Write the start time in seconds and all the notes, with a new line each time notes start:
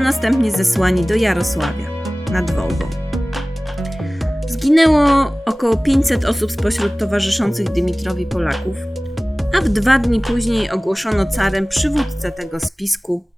Already playing: D#2 D#3 F#3 C#4 D#4 A#4
0.10 D#5, closed hi-hat
0.32 A#3 C#5, closed hi-hat
0.54 A#2 F#3 A#4, cross-stick
0.76 C#2 C#3 G#3 E4 B4 C#5, kick, closed hi-hat
0.97 E3 A#4, closed hi-hat, open hi-hat
1.03 closed hi-hat
1.08 closed hi-hat
1.13 closed hi-hat
1.19 B4, closed hi-hat
1.40 C#2 B3 C#5, kick, closed hi-hat
1.62 C#4 B4, clap, closed hi-hat
1.84 E2 C#5
2.05 G#3 B4, closed hi-hat
2.27 C#2 E3 D#5, kick, closed hi-hat
2.48 F#1 F#2 F#3 C#5, kick, closed hi-hat
2.70 F#1 E3 B4, kick, open hi-hat
2.81 cross-stick
2.92 C#5, closed hi-hat
3.13 F#1 B3 A#4, kick, closed hi-hat
3.35 C#4 B4, clap, closed hi-hat
3.56 C#5, closed hi-hat
3.67 clap, closed hi-hat
3.78 F#3 E5, closed hi-hat
3.85 closed hi-hat
3.92 closed hi-hat
3.99 F#2 E3
4.21 G#1 D#5, kick, closed hi-hat
4.42 B4, closed hi-hat, open hi-hat
4.48 closed hi-hat
4.53 closed hi-hat
4.59 closed hi-hat
4.64 C#5, closed hi-hat
4.85 G#1 D#5, kick, closed hi-hat
5.07 B4, clap, closed hi-hat
5.29 C#5
5.50 B4, closed hi-hat
5.72 G#1 D#5, kick, closed hi-hat
5.93 D#2 C#5, kick, closed hi-hat
6.15 D#2 B4, kick, closed hi-hat, open hi-hat
6.21 closed hi-hat
6.26 closed hi-hat
6.31 closed hi-hat
6.37 C#5, closed hi-hat
6.58 D#2 A#4, kick, closed hi-hat
6.80 C#5, clap, closed hi-hat
7.01 D#5, closed hi-hat
7.23 C#5, closed hi-hat
7.44 A#2 A#4
7.66 C#2 C#5, kick, closed hi-hat
7.88 A#4, closed hi-hat, open hi-hat
7.93 closed hi-hat
7.99 closed hi-hat
8.04 closed hi-hat
8.09 B4, closed hi-hat
8.31 C#2 C#5, kick, closed hi-hat
8.52 B4, clap, closed hi-hat
8.74 E2 C#5
8.96 B4, closed hi-hat
9.17 C#2 D#5, kick, closed hi-hat
9.39 F#1 C#5, kick, closed hi-hat
9.60 F#1 B4, kick, open hi-hat
9.82 C#5, closed hi-hat
10.04 F#1 A#4, kick, closed hi-hat
10.25 B4, clap, closed hi-hat
10.47 C#5, closed hi-hat
10.58 clap, closed hi-hat
10.68 E5
11.11 G#1 D#5, kick, closed hi-hat
11.33 B4, closed hi-hat, open hi-hat
11.39 closed hi-hat
11.44 closed hi-hat
11.49 closed hi-hat
11.55 C#5, closed hi-hat
11.76 G#1 D#5, kick, closed hi-hat
11.98 B4, clap, closed hi-hat
12.20 C#5
12.41 B4, closed hi-hat
12.63 G#1 D#5, kick, closed hi-hat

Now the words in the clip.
następnie zesłani do Jarosławia nad Wołgą. Zginęło około 500 osób spośród towarzyszących Dymitrowi Polaków, a w dwa dni później ogłoszono carem przywódcę tego spisku,